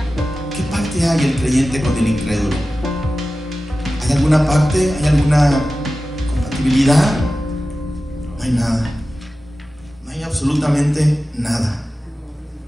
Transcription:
Already playing: analog synth bass A#1, reed electric piano D#3 D4 C5
0.02 tabla na
0.16 analog synth bass D#1, reed electric piano D#3 D4 C5, kick, ride
0.35 ride, tabla na
0.51 ride, tabla na
0.68 tabla na
0.85 ride
1.03 ride, tabla na
1.18 snare, ride, tabla na
1.36 kick, tabla na
1.51 analog synth bass G1, ride
1.70 tabla na
1.82 analog synth bass D1, reed electric piano F3 D4, kick, ride, tabla na
1.86 reed electric piano C5
2.03 tabla na
2.18 ride
2.36 analog synth bass A1, tabla na
2.51 snare, ride, tabla na
2.69 tabla na
2.83 analog synth bass D1, reed electric piano F3 D4 C5, ride
3.03 kick, tabla na
3.18 ride, tabla na
3.36 tabla na
3.52 ride
3.70 analog synth bass A1, tabla na
3.84 snare, ride, tabla na
4.03 kick, tabla na
4.18 kick, ride
4.36 tabla na
4.49 analog synth bass D#1, reed electric piano D#3 D4, ride, tabla na
4.53 reed electric piano C5
4.70 kick, ride, tabla na
5.03 analog synth bass A#1, ride, tabla na
5.18 kick, ride, tabla na
5.36 tabla na
5.51 analog synth bass D#1, reed electric piano D#3 D4 C5, ride
5.70 ride, tabla na
5.85 snare, ride, tabla na
6.03 tabla na
6.18 analog synth bass A#1, ride
6.36 kick, tabla na
6.52 analog synth bass D#1, snare, ride, tabla na
6.69 snare, ride, tabla na
6.85 snare, ride
7.03 analog synth bass D#1, snare, ride, tabla na
7.15 analog synth bass D1, reed electric piano F3 D4, kick
7.22 reed electric piano C5
8.85 cross-stick

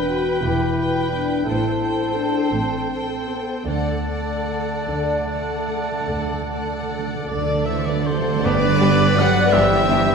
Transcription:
Already playing: double bass section E1, cello section E2, harp E3 B3, viola section B4, violin section B4 G5, clarinet B4, oboe G5, flute B5
0.08 french horn section F#4, harp B4
0.42 double bass section E1, cello section E2, french horn section E4, harp G4
0.76 viola section B4, violin section B4 G5, harp B4
1.10 harp B3, french horn section D4
1.45 double bass section A1, harp A2, cello section A2, french horn section E4, viola section A4, clarinet C5, violin section C5 G5, flute A5
1.81 harp C4, viola section A4, violin section C5 G5
2.15 french horn section D4, harp A4
2.50 double bass section A1, cello section A2, french horn section C4, harp C5
2.89 harp A4, viola section A4, violin section C5 G5
3.27 french horn section B3, harp C4
3.65 double bass section D2, cello section D3, harp D3, timpani D3, french horn section A3, viola section A4, clarinet D5, violin section D5 F#5, oboe F#5, flute A5
4.06 timpani D3, harp D4, viola section A4, violin section D5 F#5
4.35 timpani D3
4.44 timpani D3
4.48 timpani D3, harp A4
4.59 timpani D3
4.69 timpani D3
4.77 timpani D3
4.86 double bass section D2, timpani D3, cello section D3, harp D5
5.02 timpani D3
5.10 timpani D3
5.19 timpani D3
5.27 timpani D3, viola section A4, harp A4, violin section D5 F#5
5.35 timpani D3
5.44 timpani D3
5.52 timpani D3
5.59 timpani D3
5.68 timpani D3, harp D4
5.76 timpani D3
5.84 timpani D3
5.92 timpani D3
6.00 timpani D3
6.08 double bass section D2, timpani D3, cello section D3, harp A3
6.17 timpani D3
6.25 timpani D3
6.33 timpani D3
6.41 timpani D3
6.49 timpani D3, harp D4, viola section A4, violin section D5 F#5
6.58 timpani D3
6.65 timpani D3
6.75 timpani D3
6.83 timpani D3
6.89 timpani D3, harp A4
6.99 timpani D3
7.08 timpani D3
7.16 timpani D3
7.23 timpani D3, oboe D5
7.27 double bass section D2, cello section D3, flute A4, violin section D5, harp D5
7.31 timpani D3
7.38 timpani D3
7.46 timpani D3
7.54 timpani D3
7.62 timpani D3, flute C5, violin section E5 F#5, oboe E5
7.67 cello section E3, harp A4, viola section A4, violin section D5
7.71 timpani D3
7.79 timpani D3
7.84 timpani D3, cello section D3, flute B4, violin section D5, oboe D5
7.96 timpani D3
8.03 timpani D3, harp D4, flute A4, violin section C5, oboe C5
8.07 cello section C3
8.12 timpani D3
8.20 timpani D3
8.29 timpani D3
8.36 timpani D3
8.42 double bass section G1, harp G2, timpani G2, cello section D3, trombone section G3, viola section G3 B3, french horn section B3 G4, violin section D4 G4 D5, clarinet B4, flute B4, oboe D5
8.46 trombone section G2
8.63 harp D3
8.81 viola section G3 B3, harp D4, violin section D4 G4
9.00 harp G4
9.15 cello section F#3, viola section G3 B3, violin section D4 G4 F#5, harp B4, flute D5, oboe F#5
9.35 harp D5
9.51 double bass section G1, cello section E3, viola section G3 B3, violin section D4 G4 E5, clarinet G4, flute C5, oboe E5, harp G5
9.72 harp B5
9.87 viola section G3 B3, violin section D4 G4, harp G5
10.08 harp B5

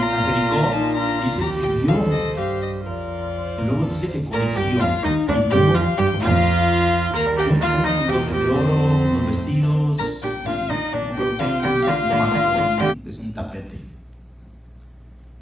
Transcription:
Already playing: viola F4
0.03 cello A#2, violin F4 A#5
0.50 violin F4
0.72 violin D#4 A5
0.95 violin D4 A#5, viola F4
1.19 violin F4
1.41 cello D#2, viola G4, violin G4 A#5
1.63 violin G5
1.88 viola A4, violin C5 F5
2.11 violin D#5
2.37 cello G2, viola G4, violin F5
2.62 violin D#5
2.85 cello F2, viola F4, violin A#4 D5
3.34 violin C5
3.58 violin A#4
3.83 cello F2, violin A4
4.07 violin C5
4.32 cello A#2, violin A#4 A#5, viola A#4
4.56 cello G2, violin G4 G5, viola G4
4.80 cello F2, viola F4, violin F4 F5
5.03 cello D#2, violin D#4 D#5, viola D#4
5.27 cello D2, violin D4 D5, viola D4
5.50 cello G2, viola G4, violin G4 G5
5.75 cello F2, violin F4 F5, viola F4
5.98 cello G2, violin G4 G5, viola G4
6.20 cello F2, viola F4, violin F4 F5
7.13 cello D#2, violin A#3 A#5, viola A#4
7.26 violin G3
7.37 violin A#3 G5, viola G4
7.50 violin G3
7.61 violin A#3 F5, viola F4
7.74 violin G3
7.84 violin A#3 D#5, viola D#4
7.97 violin G3
8.06 cello E2, violin C4 G5, viola G4
8.18 violin A#3
8.31 violin C4 G5, viola G4
8.44 violin A#3
8.55 cello F2, viola C4, violin C4 C5
8.67 violin A3
8.79 violin C4
8.90 violin A3
9.02 violin C4
9.15 violin A3
9.27 violin C4
9.37 violin A3
9.50 violin C4
9.62 violin A3
9.74 violin C4
9.87 violin A3
9.98 cello A#2, violin D4 A#5, viola A#4
10.22 cello A#2, violin D4 G5, viola G4
10.45 cello A#2, violin D4 F5, viola F4
10.69 cello A#2, violin D4 D#5, viola D#4
10.92 cello A#2, violin D4 D5, viola D4
11.14 cello A#2, violin D4 G5
11.18 viola G4
11.39 cello D3, violin A#3 F5, viola F4
11.62 cello D3, violin A#3 G5, viola G4
11.85 cello D3, violin A#3 F5, viola F4
12.09 cello D3, violin A#3
12.31 cello D3, violin A#3
12.54 cello D3, violin A#3
12.78 cello D3, violin A3 G5, viola G4

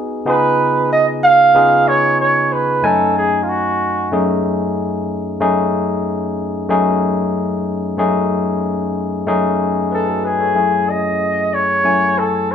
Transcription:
Already playing: tine electric piano B3 D#4 F#4 G#4
0.25 tine electric piano C#3 B3 D#4 F4 G#4, flugelhorn B4
0.92 flugelhorn D#5
1.23 flugelhorn F5
1.54 tine electric piano C#3 B3 D#4 F4 G#4
1.88 flugelhorn C#5
2.20 flugelhorn C#5
2.53 flugelhorn B4
2.82 tine electric piano F#2 A3 C#4 D#4 G#5, flugelhorn A4
3.17 flugelhorn G#4
3.43 flugelhorn F4
3.49 flugelhorn F#4
4.12 tine electric piano F#2 A3 C#4 D#4 G#4
5.40 tine electric piano F#2 A3 C#4 D#4 G#4
6.69 tine electric piano F#2 A3 C#4 D#4 G#4
7.97 tine electric piano F#2 A3 C#4 D#4 G#4
9.26 tine electric piano F#2 A3 C#4 D#4 G#4
9.92 tine electric piano G#4 B4, flugelhorn A4
10.08 tine electric piano F#4 A4
10.24 tine electric piano G#4 B4, flugelhorn G#4
10.40 tine electric piano A4 C#5
10.55 tine electric piano F#2 A3 C#4 E4 G#4
10.90 flugelhorn D#5
11.54 flugelhorn C#5
11.84 tine electric piano F#2 A3 C#4 E4 G#5
12.18 flugelhorn A4
12.51 flugelhorn C#5

